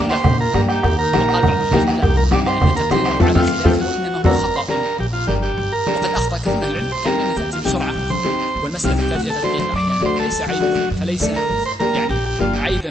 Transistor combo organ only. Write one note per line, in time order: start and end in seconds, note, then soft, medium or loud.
0.10 0.38 C5 medium
0.41 0.54 A#4 medium
0.55 0.61 A#4 medium
0.69 0.97 G4 medium
0.99 1.83 A#4 loud
2.03 2.16 G4 medium
2.17 2.24 A#4 medium
2.34 2.40 D5 medium
2.47 2.74 C5 loud
2.76 2.90 A#4 medium
2.92 3.19 C5 medium
3.22 3.28 A4 medium
3.36 3.66 F4 medium
3.66 3.73 G4 medium
3.81 4.22 F#4 medium
4.26 4.56 A#4 loud
4.56 4.62 C5 loud
4.71 4.97 A#4 medium
5.00 5.06 G4 medium
5.13 5.27 F4 medium
5.27 5.34 G4 medium
5.42 5.73 G4 medium
5.72 6.28 A#4 medium
6.62 6.92 G4 medium
6.92 7.05 C5 medium
7.06 7.36 A#4 medium
7.37 7.50 G4 medium
7.53 7.59 F4 medium
7.65 7.72 G4 medium
7.81 8.11 G4 medium
8.10 8.65 C5 medium
8.85 8.92 F4 medium
9.01 9.15 G4 medium
9.15 9.21 F#4 medium
9.30 9.43 A4 medium
9.44 9.57 C5 medium
9.59 9.74 C5 medium
9.76 9.88 D5 medium
9.90 10.02 D5 medium
10.06 10.18 C5 medium
10.20 10.46 A4 medium
10.49 10.89 F#4 medium
11.36 11.63 A#4 medium
11.66 11.72 C5 loud
11.80 12.07 A#4 medium
12.10 12.25 G4 loud
12.26 12.39 G4 medium
12.41 12.54 F4 medium
12.56 12.81 G4 medium